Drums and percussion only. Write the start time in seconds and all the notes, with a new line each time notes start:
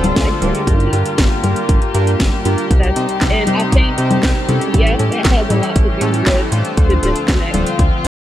0.04 closed hi-hat, high conga
0.16 kick, snare, closed hi-hat
0.42 closed hi-hat, high conga
0.55 closed hi-hat
0.67 kick, closed hi-hat
0.80 closed hi-hat
0.93 closed hi-hat
1.06 closed hi-hat
1.18 kick, snare, closed hi-hat
1.44 closed hi-hat, high conga
1.56 closed hi-hat
1.69 kick, closed hi-hat
1.82 closed hi-hat
1.94 closed hi-hat
2.07 closed hi-hat
2.20 kick, snare, closed hi-hat
2.45 closed hi-hat
2.58 closed hi-hat
2.71 kick, closed hi-hat
2.83 closed hi-hat
2.96 closed hi-hat
3.09 closed hi-hat
3.21 kick, snare, clap, closed hi-hat
3.47 closed hi-hat, high conga
3.60 closed hi-hat
3.72 kick, closed hi-hat
3.98 closed hi-hat
4.11 closed hi-hat, high conga
4.23 kick, snare, clap, closed hi-hat
4.49 closed hi-hat, high conga
4.61 closed hi-hat
4.74 kick, closed hi-hat
4.87 closed hi-hat
4.99 closed hi-hat
5.12 closed hi-hat
5.25 kick, snare, clap, closed hi-hat
5.50 closed hi-hat, high conga
5.63 closed hi-hat
5.76 kick, closed hi-hat
6.01 closed hi-hat
6.14 closed hi-hat
6.27 kick, snare, clap, closed hi-hat
6.52 closed hi-hat
6.65 closed hi-hat
6.77 kick, closed hi-hat
6.90 closed hi-hat
7.03 closed hi-hat
7.16 closed hi-hat
7.28 kick, snare, clap, closed hi-hat
7.54 closed hi-hat, high conga
7.66 closed hi-hat
7.79 kick, closed hi-hat